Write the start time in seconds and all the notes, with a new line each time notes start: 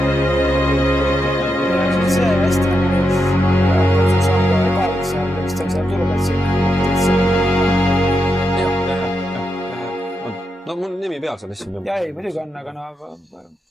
Already playing: C#2 C#3 C#4 F4 C5 D#5
1.65 F#1 F#3
2.40 G#4
3.44 A#4 F5
5.63 F#1 F#3
5.78 C#4
5.95 G#4
6.10 A#4
6.25 F5